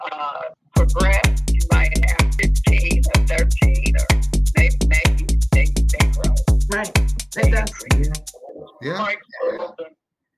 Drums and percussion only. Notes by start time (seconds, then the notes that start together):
0.76 kick, cabasa
0.89 cabasa
1.00 closed hi-hat
1.13 cabasa
1.24 finger snap, kick, cabasa
1.37 cabasa
1.48 closed hi-hat
1.61 cabasa
1.72 kick, cabasa
1.84 cabasa
1.95 closed hi-hat
2.08 cabasa
2.19 finger snap, kick, cabasa
2.32 cabasa
2.43 closed hi-hat
2.56 cabasa
2.67 kick, cabasa
2.80 cabasa
2.91 closed hi-hat
3.04 cabasa
3.15 finger snap, kick, cabasa
3.27 cabasa
3.38 closed hi-hat
3.51 cabasa
3.62 kick, cabasa
3.75 cabasa
3.86 closed hi-hat
3.99 cabasa
4.10 finger snap, kick, cabasa
4.23 cabasa
4.34 closed hi-hat
4.46 cabasa
4.57 kick, cabasa
4.70 cabasa
4.81 closed hi-hat
4.94 cabasa
5.05 finger snap, kick, cabasa
5.18 cabasa
5.29 closed hi-hat
5.42 cabasa
5.53 kick, cabasa
5.66 cabasa
5.77 closed hi-hat
5.89 cabasa
6.00 finger snap, kick, cabasa
6.13 cabasa
6.24 closed hi-hat
6.37 cabasa
6.48 kick, cabasa
6.61 cabasa
6.72 closed hi-hat
6.85 cabasa
6.95 finger snap, kick, cabasa
7.08 cabasa
7.20 closed hi-hat
7.32 cabasa
7.43 kick, cabasa
7.56 cabasa
7.67 closed hi-hat
7.80 cabasa
7.91 finger snap, kick, cabasa
8.04 cabasa
8.15 closed hi-hat
8.27 cabasa